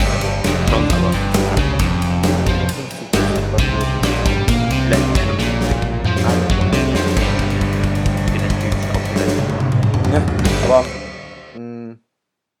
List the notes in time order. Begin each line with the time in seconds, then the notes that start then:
0.00 G1 G2, kick
0.21 ride
0.44 F1 F2, snare, ride
0.67 D2 D3, kick, ride
0.89 F2 F3, kick, ride
1.12 G1 G2, ride
1.34 snare, ride
1.57 C#2 C#3, kick, ride
1.79 F1 F2, kick, ride
2.02 ride
2.23 snare, ride
2.46 F2 F3, kick, ride
2.69 ride
2.91 ride
3.13 G1 G2, snare, ride
3.35 G1 G2, ride
3.57 C2 C3, kick, ride
3.81 ride
4.01 A#1 A#2, snare, ride
4.25 G2 G3, kick, ride
4.47 A#2 A#3, kick, ride
4.68 C2 C3, ride
4.93 snare, ride
5.14 F#2 F#3, kick, ride
5.37 A#1 A#2, snare
5.61 snare
5.71 kick
5.82 kick
6.03 F2 F3, mid tom
6.17 snare
6.28 snare
6.49 F#2 F#3, kick
6.61 mid tom
6.71 C2 C3, snare
6.94 F2 F3, snare
7.06 snare
7.16 G1 G2 D3, kick, crash
7.22 G3
7.39 kick, crash
7.50 crash
7.61 kick, crash
7.73 crash
7.84 kick, crash
7.95 crash
8.06 kick, crash
8.17 crash
8.28 kick, crash
8.39 crash
8.50 kick, crash
8.61 crash
8.72 kick, crash
8.82 crash
8.94 kick, crash
9.05 crash
9.16 snare
9.28 snare
9.38 high tom
9.50 high tom
9.60 high tom
9.72 mid tom
9.83 mid tom
9.94 mid tom
10.05 mid tom
10.16 mid tom
10.28 floor tom
10.39 floor tom
10.45 G1 G2 D3, kick, snare, crash
10.49 G3